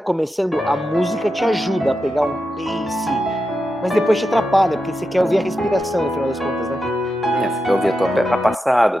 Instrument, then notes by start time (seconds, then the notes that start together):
upright piano
0.52 A1 C#5
0.59 D5
0.65 C#5
0.94 C#4 E4 E5
1.39 A3 C#4 E4 F#5
1.80 E2 E5
2.22 C#4 E4 C#6
2.66 A3 C#4 E4 B5
2.86 A5
3.07 B1 G#5
3.26 E5
3.47 D4 E4
3.90 G#3 D4 E4 D5
4.32 C#2 C#5
4.75 C#4 E4
5.18 A3 C#4 E4
5.58 E2 G#4
5.98 B3 E4 B4
6.40 B3 E4 C#5
6.82 B2 B4
7.23 B3 E4 G#5
7.65 B3 E4 F#5
7.84 E5
8.05 F#2 D#5
8.25 B4
8.46 B3 D#4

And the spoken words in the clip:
começando, a música te ajuda a pegar um pace, mas depois te atrapalha, porque você quer ouvir a respiração, no final das contas, né? É, você quer ouvir a tua a passada,